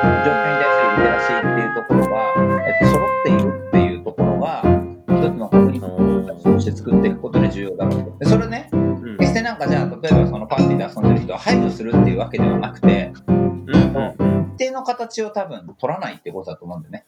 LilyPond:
<<
  \new Staff \with { instrumentName = "Bandoneon" } { \time 4/4 \key f \minor \tempo 4 = 132 <aes' c'' f''>2. r4 | \key c \phrygian r1 | r1 | r1 |
r1 | r1 | r1 | r1 | }
  \new Staff \with { instrumentName = "Flute" } { \time 4/4 \key f \minor r4 aes'16 c''8. bes'4 aes'4 | \key c \phrygian c''4. e''8 c''2 | r1 | r1 |
r1 | r1 | r1 | r1 | }
  \new Staff \with { instrumentName = "Nylon-string guitar" } { \clef bass \time 4/4 \key f \minor <c ees aes c' f'>8 r4. <c ees aes c' f'>8 r8 <c ees aes c' f'>8 r8 | \key c \phrygian <c e g c' e'>8 r8 <c e g c' e'>8 r8 <c e g c' e'>8 r8 <c e g c' e'>8 r8 | <c f aes c' f'>8 r8 <c f aes c' f'>8 r8 <c f aes c' f'>8 r8 <c f aes c' f'>8 r8 | <g bes des' g'>8 r8 <g bes des' g'>8 r8 <g bes des' g'>8 r8 <g bes des' g'>8 r8 |
<c e g c' e'>8 r8 <c e g c' e'>8 r8 <c e g c' e'>8 r8 <c e g c' e'>8 r8 | <des f aes des' f'>8 r8 <des f aes des' f'>8 r8 <des f aes des' f'>8 r8 <des f aes des' f'>8 r8 | <b, d g b f'>8 r8 <b, d g b f'>8 r8 <b, d g b f'>8 r8 <b, d g b f'>8 r8 | <c f g c' f'>8 r8 <c f g c' f'>8 r8 <c e g c' e'>8 r8 <c e g c' e'>8 r8 | }
  \new Staff \with { instrumentName = "Double bass" } { \clef bass \time 4/4 \key f \minor f,8 r4. c,8 r4. | \key c \phrygian c,8 r8 g,,8 r8 c,8 r8 g,,8 r8 | f,8 r8 c,8 r8 f,8 r8 c,8 r8 | g,,8 r8 des,8 r8 g,,8 r8 des,8 r8 |
c,8 r8 g,,8 r8 c,8 r8 g,,8 r8 | des,8 r8 aes,,8 r8 des,8 r8 aes,,8 r8 | b,,8 r8 b,,8 r8 b,,8 r8 b,,8 r8 | c,8 r8 g,,8 r8 c,8 r8 g,,8 r8 | }
>>